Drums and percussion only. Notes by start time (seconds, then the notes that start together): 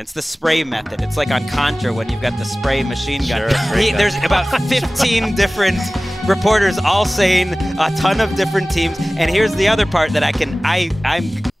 0.44 snare
0.72 mid tom
0.86 floor tom
0.99 kick, closed hi-hat
1.14 closed hi-hat
1.27 open hi-hat
1.41 closed hi-hat
1.53 kick, snare, clap, closed hi-hat
1.69 closed hi-hat
1.82 open hi-hat
1.96 closed hi-hat
2.09 kick, closed hi-hat
2.23 snare, closed hi-hat
2.37 open hi-hat
2.52 closed hi-hat
2.64 kick, snare, clap, closed hi-hat
2.80 closed hi-hat
2.92 open hi-hat
3.06 closed hi-hat
3.20 kick, closed hi-hat
3.35 closed hi-hat
3.48 open hi-hat
3.62 closed hi-hat
3.75 kick, snare, clap, closed hi-hat
3.90 closed hi-hat
4.03 open hi-hat
4.17 closed hi-hat
4.30 kick, closed hi-hat
4.44 closed hi-hat
4.58 open hi-hat
4.72 closed hi-hat
4.85 kick, snare, clap, closed hi-hat
5.00 closed hi-hat
5.13 open hi-hat
5.27 closed hi-hat
5.40 kick, closed hi-hat
5.55 closed hi-hat
5.68 open hi-hat
5.82 closed hi-hat
5.95 kick, snare, clap, closed hi-hat
6.11 closed hi-hat
6.23 open hi-hat
6.37 closed hi-hat
6.50 kick, closed hi-hat
6.65 closed hi-hat
6.78 open hi-hat
6.93 closed hi-hat
7.05 kick, snare, clap, closed hi-hat
7.20 closed hi-hat
7.33 open hi-hat
7.47 closed hi-hat
7.60 kick, closed hi-hat
7.75 closed hi-hat
7.88 open hi-hat
8.02 closed hi-hat
8.15 kick, snare, clap, closed hi-hat
8.30 closed hi-hat
8.43 open hi-hat
8.57 closed hi-hat
8.70 kick, closed hi-hat
8.84 snare, closed hi-hat
8.98 open hi-hat
9.12 closed hi-hat
9.25 kick, high tom
9.40 mid tom
9.53 mid tom
9.67 floor tom
9.80 kick, crash
10.08 open hi-hat
10.22 closed hi-hat
10.34 kick, snare, clap, closed hi-hat
10.63 open hi-hat
10.77 closed hi-hat
10.90 kick, closed hi-hat
11.18 open hi-hat
11.32 closed hi-hat
11.45 kick, snare, clap, closed hi-hat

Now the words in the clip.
It's the spray method. It's like on Contra when you've got the spray machine gun. Sure, He- gun. there's about 15 different reporters all saying a ton of different teams. And here's the other part that I can I I'm